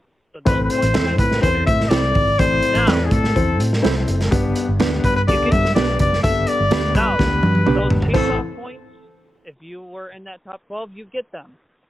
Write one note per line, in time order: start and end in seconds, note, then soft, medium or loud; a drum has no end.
0.45 0.67 A1 loud
0.45 1.14 A2 medium
0.45 0.81 C4 medium
0.45 0.81 E4 medium
0.45 0.81 A4 medium
0.45 0.63 B4 medium
0.45 0.81 C5 medium
0.45 kick loud
0.45 closed hi-hat medium
0.64 0.72 B4 medium
0.70 1.18 C5 medium
0.70 closed hi-hat medium
0.82 0.96 A1 medium
0.82 closed hi-hat medium
0.94 1.19 E2 medium
0.94 1.29 C4 medium
0.94 1.04 C4 medium
0.94 1.30 E4 medium
0.94 1.05 E4 medium
0.94 1.30 A4 medium
0.94 1.05 A4 medium
0.94 1.30 C5 medium
0.94 1.05 C5 medium
0.94 snare loud
0.94 closed hi-hat medium
1.18 1.39 A2 medium
1.18 1.41 B4 medium
1.18 kick medium
1.18 closed hi-hat medium
1.31 snare soft
1.41 1.63 E2 medium
1.41 1.77 C4 medium
1.41 1.78 E4 medium
1.41 1.78 A4 medium
1.41 1.48 B4 medium
1.41 1.65 C5 medium
1.41 kick medium
1.41 closed hi-hat medium
1.48 1.81 C5 medium
1.66 1.88 A2 medium
1.66 1.84 E5 medium
1.66 kick medium
1.66 closed hi-hat medium
1.80 1.90 E5 medium
1.80 snare soft
1.89 2.11 C2 medium
1.89 2.26 C4 medium
1.89 2.01 C4 medium
1.89 2.26 E4 medium
1.89 2.01 E4 medium
1.89 2.26 A4 medium
1.89 2.01 A4 medium
1.89 2.26 C5 medium
1.89 2.01 C5 medium
1.89 2.40 D5 loud
1.89 snare medium
1.89 closed hi-hat medium
2.15 2.35 G#1 medium
2.15 kick medium
2.15 open hi-hat soft
2.39 2.59 A1 loud
2.39 3.08 A2 medium
2.39 2.75 C4 medium
2.39 2.75 E4 medium
2.39 2.75 A4 medium
2.39 2.89 C5 loud
2.39 2.75 D5 medium
2.39 kick loud
2.39 closed hi-hat medium
2.62 closed hi-hat medium
2.75 2.85 A1 loud
2.75 closed hi-hat medium
2.87 3.08 E2 medium
2.87 3.23 C4 medium
2.87 2.97 C4 medium
2.87 3.23 E4 medium
2.87 2.98 E4 medium
2.87 3.23 A4 medium
2.87 2.98 A4 medium
2.87 3.06 B4 medium
2.87 2.98 C5 medium
2.87 3.23 D5 medium
2.87 snare medium
2.87 closed hi-hat medium
3.05 3.13 G#4 medium
3.11 3.32 A2 medium
3.11 3.60 A4 medium
3.11 kick medium
3.11 closed hi-hat medium
3.24 snare soft
3.35 3.60 E2 medium
3.35 3.71 C4 medium
3.35 3.71 E4 medium
3.35 3.71 A4 medium
3.35 3.71 C5 medium
3.35 kick medium
3.35 closed hi-hat medium
3.60 3.80 A2 medium
3.60 closed hi-hat medium
3.73 snare soft
3.82 4.04 C2 medium
3.82 4.18 C4 medium
3.82 3.93 C4 medium
3.82 4.18 E4 medium
3.82 3.94 E4 medium
3.82 4.18 A4 medium
3.82 3.94 A4 medium
3.82 4.18 C5 medium
3.82 3.94 C5 medium
3.82 snare medium
3.82 closed hi-hat medium
4.08 4.28 F#1 medium
4.08 closed hi-hat medium
4.21 snare soft
4.21 closed hi-hat soft
4.31 4.52 G1 medium
4.31 5.00 G2 medium
4.31 4.67 B3 medium
4.31 4.67 D4 medium
4.31 4.67 G4 medium
4.31 4.67 B4 medium
4.31 kick loud
4.31 closed hi-hat loud
4.55 closed hi-hat medium
4.68 4.78 G1 medium
4.80 5.00 D2 medium
4.80 4.89 B3 medium
4.80 5.15 B3 medium
4.80 4.90 D4 medium
4.80 5.15 D4 medium
4.80 5.15 G4 medium
4.80 4.90 G4 medium
4.80 5.15 B4 medium
4.80 4.90 B4 medium
4.80 snare loud
4.80 closed hi-hat medium
5.04 5.28 G2 medium
5.04 5.16 B4 medium
5.04 kick medium
5.04 closed hi-hat medium
5.16 5.22 B4 medium
5.27 5.48 D2 medium
5.27 5.63 B3 medium
5.27 5.63 D4 medium
5.27 5.63 G4 medium
5.27 5.63 A4 medium
5.27 5.53 D5 loud
5.27 kick medium
5.27 closed hi-hat medium
5.52 5.72 G2 medium
5.52 5.74 E5 medium
5.52 kick loud
5.52 closed hi-hat medium
5.65 snare soft
5.75 5.96 B1 medium
5.75 6.11 B3 medium
5.75 5.85 B3 medium
5.75 6.11 D4 medium
5.75 5.86 D4 medium
5.75 6.11 G4 medium
5.75 5.86 G4 medium
5.75 5.82 A#4 medium
5.75 5.86 B4 medium
5.75 5.98 D5 medium
5.75 snare loud
5.75 closed hi-hat medium
5.82 6.14 B4 medium
5.99 6.20 F#1 medium
5.99 6.22 D5 medium
5.99 kick medium
5.99 closed hi-hat medium
6.13 snare soft
6.23 6.44 G1 medium
6.23 6.91 G2 medium
6.23 6.29 A3 medium
6.23 6.58 D4 medium
6.23 6.58 G4 medium
6.23 6.59 A4 medium
6.23 6.49 E5 loud
6.23 kick loud
6.23 closed hi-hat loud
6.29 6.61 B3 medium
6.47 6.97 D5 medium
6.47 closed hi-hat medium
6.60 6.70 G1 medium
6.71 6.95 D2 medium
6.71 6.81 B3 medium
6.71 7.07 B3 medium
6.71 6.81 D4 medium
6.71 7.07 D4 medium
6.71 6.81 G4 medium
6.71 7.07 G4 medium
6.71 6.78 A4 medium
6.71 6.82 B4 medium
6.71 snare loud
6.71 closed hi-hat medium
6.78 7.10 B4 medium
6.95 7.15 G2 medium
6.95 7.91 B4 medium
6.95 kick medium
6.95 closed hi-hat medium
7.19 7.39 D2 medium
7.19 7.54 B3 medium
7.19 7.54 D4 medium
7.19 7.54 G4 medium
7.19 7.54 B4 medium
7.19 kick medium
7.19 snare medium
7.43 7.63 G2 medium
7.43 high tom medium
7.55 high tom medium
7.66 7.86 B1 medium
7.66 8.01 B3 medium
7.66 7.76 B3 medium
7.66 8.01 D4 medium
7.66 7.76 D4 medium
7.66 8.01 G4 medium
7.66 7.77 G4 medium
7.66 8.01 B4 medium
7.66 7.77 B4 medium
7.66 mid tom medium
7.90 8.10 G#1 medium
7.90 floor tom medium
8.02 floor tom medium
8.13 8.36 A1 medium
8.13 8.37 A1 loud
8.13 8.36 C4 medium
8.13 8.29 C4 medium
8.13 8.36 E4 medium
8.13 8.29 E4 medium
8.13 8.36 A4 medium
8.13 8.37 A4 medium
8.13 8.29 A4 medium
8.13 8.36 C5 medium
8.13 8.30 C5 medium
8.13 kick medium
8.13 splash medium